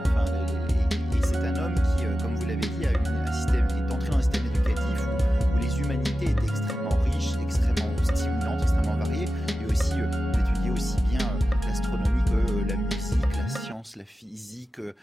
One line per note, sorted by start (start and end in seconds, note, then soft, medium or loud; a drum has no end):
0.00 2.62 A#3 medium
0.00 1.40 F5 medium
0.00 1.12 G#5 medium
0.05 0.67 D#2 loud
0.05 3.45 D#3 medium
0.05 3.45 F#3 medium
0.05 3.45 A#3 medium
0.05 1.12 C#4 loud
0.05 10.30 C#4 medium
0.05 3.45 C#4 medium
0.05 3.45 F#4 medium
0.05 3.45 F#4 loud
0.05 10.30 F5 medium
0.05 kick loud
0.05 closed hi-hat medium
0.27 closed hi-hat medium
0.48 closed hi-hat medium
0.69 1.10 D#2 loud
0.69 kick loud
0.69 closed hi-hat medium
0.91 snare loud
0.91 closed hi-hat medium
1.12 1.74 D#2 loud
1.12 1.77 C#4 medium
1.12 kick loud
1.12 closed hi-hat medium
1.23 cross-stick medium
1.34 2.95 F#5 loud
1.34 closed hi-hat medium
1.55 3.11 F5 medium
1.55 closed hi-hat medium
1.77 2.80 D#2 loud
1.77 2.83 C#4 loud
1.77 kick loud
1.77 closed hi-hat medium
1.98 closed hi-hat medium
2.19 closed hi-hat medium
2.41 closed hi-hat medium
2.62 snare loud
2.62 closed hi-hat medium
2.83 3.45 D#2 loud
2.83 5.73 C#4 medium
2.83 kick loud
2.83 closed hi-hat medium
2.95 cross-stick loud
3.05 4.66 F#5 loud
3.05 closed hi-hat medium
3.27 4.76 F5 medium
3.27 closed hi-hat medium
3.48 4.10 C#2 loud
3.48 6.87 C#3 medium
3.48 6.87 F3 medium
3.48 6.87 G#3 medium
3.48 6.87 B3 medium
3.48 4.55 B3 loud
3.48 13.72 G#4 loud
3.48 6.87 B4 medium
3.48 kick loud
3.48 closed hi-hat medium
3.70 closed hi-hat medium
3.91 closed hi-hat medium
4.12 4.53 C#2 loud
4.12 kick loud
4.12 closed hi-hat medium
4.34 snare loud
4.34 closed hi-hat medium
4.55 5.17 C#2 loud
4.55 5.19 B3 medium
4.55 kick loud
4.55 closed hi-hat medium
4.66 cross-stick medium
4.76 6.43 F5 loud
4.76 closed hi-hat medium
4.98 6.69 C#5 medium
4.98 closed hi-hat medium
5.19 5.40 C#2 loud
5.19 6.26 B3 loud
5.19 kick loud
5.19 closed hi-hat medium
5.41 6.23 C#2 loud
5.41 kick loud
5.41 closed hi-hat medium
5.62 closed hi-hat medium
5.84 closed hi-hat medium
6.05 snare loud
6.05 closed hi-hat medium
6.26 6.68 G#2 loud
6.26 9.37 B3 medium
6.26 kick loud
6.26 closed hi-hat medium
6.38 cross-stick medium
6.48 8.14 F5 loud
6.48 closed hi-hat medium
6.69 8.60 C#5 medium
6.69 cross-stick medium
6.69 closed hi-hat medium
6.91 7.53 D#2 loud
6.91 10.30 D#3 medium
6.91 13.72 F#3 medium
6.91 13.72 A#3 medium
6.91 7.98 C#4 medium
6.91 10.30 C#4 medium
6.91 10.30 F#4 medium
6.91 kick loud
6.91 closed hi-hat medium
7.12 closed hi-hat medium
7.34 closed hi-hat medium
7.55 7.96 D#2 loud
7.55 kick loud
7.55 closed hi-hat medium
7.77 snare loud
7.77 closed hi-hat medium
7.98 8.60 D#2 loud
7.98 8.62 C#4 medium
7.98 kick loud
7.98 closed hi-hat medium
8.09 cross-stick loud
8.19 9.80 F#5 loud
8.19 closed hi-hat medium
8.41 9.97 F5 medium
8.41 closed hi-hat medium
8.62 9.65 D#2 loud
8.62 9.69 C#4 loud
8.62 kick loud
8.62 closed hi-hat medium
8.84 closed hi-hat medium
9.05 closed hi-hat medium
9.27 closed hi-hat medium
9.48 snare loud
9.48 closed hi-hat medium
9.69 10.31 D#2 loud
9.69 12.59 C#4 medium
9.69 kick loud
9.69 closed hi-hat medium
9.80 cross-stick loud
9.91 11.52 F#5 loud
9.91 closed hi-hat medium
10.12 11.79 F5 medium
10.12 closed hi-hat medium
10.33 10.95 F#1 loud
10.33 13.72 C#3 medium
10.33 13.72 G#3 medium
10.33 11.40 A#3 loud
10.33 13.72 A#3 medium
10.33 13.72 G#4 medium
10.33 13.72 F5 medium
10.33 kick loud
10.33 closed hi-hat medium
10.55 closed hi-hat medium
10.77 closed hi-hat medium
10.98 11.39 F#1 loud
10.98 kick loud
10.98 closed hi-hat medium
11.19 snare loud
11.19 closed hi-hat medium
11.41 12.03 F#1 loud
11.41 12.05 A#3 medium
11.41 kick loud
11.41 closed hi-hat medium
11.52 cross-stick medium
11.62 13.12 G#5 loud
11.62 closed hi-hat medium
11.84 13.51 F5 medium
11.84 closed hi-hat medium
12.05 12.26 F#1 loud
12.05 13.12 A#3 loud
12.05 kick loud
12.05 closed hi-hat medium
12.26 13.09 F#1 loud
12.26 kick loud
12.26 closed hi-hat medium
12.48 closed hi-hat medium
12.69 closed hi-hat medium
12.91 snare loud
12.91 closed hi-hat medium
13.12 13.46 C#2 loud
13.12 13.72 A#3 medium
13.12 kick loud
13.12 closed hi-hat medium
13.23 cross-stick medium
13.34 13.72 G#5 loud
13.34 closed hi-hat medium
13.44 13.55 C#3 loud
13.55 13.72 F5 medium
13.55 cross-stick medium
13.55 closed hi-hat medium